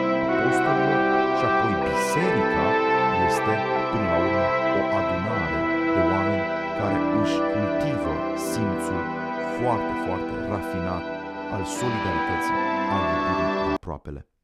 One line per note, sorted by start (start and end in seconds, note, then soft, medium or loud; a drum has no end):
0.00 0.59 C2 medium
0.00 2.19 C3 medium
0.00 1.62 G3 soft
0.00 2.17 G3 medium
0.00 1.81 C4 medium
0.00 0.10 E4 soft
0.00 0.26 E4 loud
0.00 2.18 E4 medium
0.00 0.29 C5 medium
0.00 0.29 E5 medium
0.00 0.30 E5 medium
0.00 0.32 E5 loud
0.00 0.29 G5 medium
0.12 1.43 E4 medium
0.29 0.68 F#4 medium
0.29 1.04 C5 medium
0.29 1.04 E5 medium
0.29 0.68 E5 medium
0.29 0.69 F#5 medium
0.29 0.71 F#5 medium
0.29 1.04 G5 medium
0.50 0.87 G5 medium
0.67 1.35 C2 medium
0.67 1.82 G4 loud
0.67 1.05 E5 medium
0.67 1.84 G5 loud
0.67 1.82 G5 medium
0.88 3.54 G5 medium
1.06 1.81 C5 medium
1.06 1.81 E5 medium
1.06 3.35 E5 medium
1.06 1.81 G5 medium
1.44 2.12 C2 medium
1.44 2.78 E4 medium
1.63 2.01 G3 medium
1.82 2.39 C4 medium
1.82 2.58 C4 medium
1.82 2.20 B4 loud
1.82 2.57 E5 medium
1.82 2.58 G5 medium
1.82 2.22 B5 medium
1.82 2.23 B5 medium
2.02 2.57 G3 soft
2.20 2.89 C2 medium
2.20 5.31 C3 medium
2.20 5.11 G3 medium
2.20 5.11 E4 medium
2.20 3.37 A4 loud
2.20 3.39 A5 medium
2.40 4.89 C4 medium
2.58 4.69 G3 soft
2.58 3.35 C5 medium
2.58 3.34 E5 medium
2.58 3.35 G5 medium
2.79 3.16 E4 soft
2.98 3.65 C2 medium
2.98 4.30 G4 medium
3.17 4.49 E4 medium
3.35 3.74 G4 medium
3.35 4.12 C5 medium
3.35 4.11 E5 medium
3.35 3.74 E5 medium
3.35 4.11 G5 medium
3.35 3.78 G5 medium
3.35 3.77 G5 medium
3.55 3.92 G5 medium
3.75 4.42 C2 medium
3.75 5.27 E4 loud
3.75 4.11 E5 medium
3.75 5.27 E5 medium
3.75 5.28 E5 medium
3.94 7.83 G5 medium
4.12 4.89 C5 medium
4.12 6.24 E5 medium
4.12 4.88 E5 medium
4.12 4.88 G5 medium
4.31 8.21 G4 medium
4.51 5.19 C2 medium
4.51 5.66 E4 medium
4.70 5.08 G3 medium
4.90 5.31 C4 medium
4.90 5.28 C5 medium
4.90 5.28 E5 medium
4.90 5.27 G5 medium
5.09 5.46 G3 medium
5.28 5.96 E2 medium
5.28 8.43 E3 medium
5.28 8.41 G3 medium
5.28 6.80 E4 loud
5.28 8.41 E4 medium
5.28 5.66 B4 medium
5.28 6.52 E5 medium
5.28 6.53 E5 loud
5.28 5.67 E5 medium
5.28 5.66 G5 medium
5.47 8.02 G3 soft
5.67 6.04 E4 soft
5.67 6.43 B4 medium
5.67 6.43 E5 medium
5.67 6.43 G5 medium
6.05 6.74 E2 medium
6.05 7.81 E4 medium
6.44 7.22 B4 soft
6.44 7.21 E5 medium
6.44 7.21 G5 medium
6.44 10.35 B5 medium
6.64 7.02 E5 soft
6.83 7.53 E2 medium
6.83 8.01 D4 medium
6.83 8.06 D5 medium
7.04 7.41 E5 soft
7.23 8.02 B4 medium
7.23 8.01 E5 medium
7.23 8.02 G5 medium
7.42 9.48 E5 medium
7.62 8.35 E2 medium
7.83 8.23 E4 soft
8.02 8.64 G3 soft
8.02 8.45 C4 medium
8.02 8.85 G4 soft
8.02 8.45 C5 medium
8.02 8.84 E5 medium
8.02 8.86 G5 soft
8.24 8.86 E4 soft
8.45 9.19 E2 medium
8.45 11.77 E3 medium
8.45 11.37 G3 medium
8.45 10.93 B3 medium
8.45 11.37 E4 medium
8.45 10.89 B4 medium
8.45 10.90 B4 medium
8.65 11.33 G3 soft
8.86 9.27 E4 soft
8.86 9.69 B4 medium
8.86 9.67 E5 soft
8.86 9.69 G5 soft
9.28 10.01 E2 medium
9.28 11.13 E4 soft
9.49 9.90 E5 soft
9.69 10.51 B4 soft
9.69 10.50 E5 soft
9.69 10.50 G5 soft
9.91 10.30 E5 soft
10.11 10.83 E2 medium
10.32 10.72 E5 soft
10.51 11.33 B4 soft
10.51 11.32 E5 medium
10.51 11.32 G5 soft
10.73 11.78 E5 soft
10.93 11.65 E2 medium
10.93 11.77 D4 medium
11.14 11.53 E4 soft
11.34 13.77 G3 soft
11.34 11.74 B4 soft
11.34 11.74 E5 medium
11.34 11.74 G5 soft
11.55 11.77 E4 soft
11.74 13.77 G2 medium
11.74 12.11 G3 medium
11.74 12.50 B3 medium
11.74 12.93 E4 loud
11.74 12.12 D5 medium
11.74 12.50 G5 medium
11.74 concert bass drum medium
11.74 crash medium
12.14 12.53 B3 medium
12.14 12.54 B4 medium
12.53 12.91 C4 medium
12.53 12.93 C4 medium
12.53 13.77 E5 medium
12.53 13.77 A5 medium
12.92 13.77 D4 medium
12.92 13.32 D4 medium
12.92 13.35 F#4 medium
13.32 13.77 D3 medium
13.32 13.77 D4 medium
13.32 13.77 G4 loud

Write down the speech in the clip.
apostolilor și apoi biserica este până la urmă o adunare de oameni care își cultivă simțul foarte, foarte rafinat al solidarității, al iubirii de aproapele.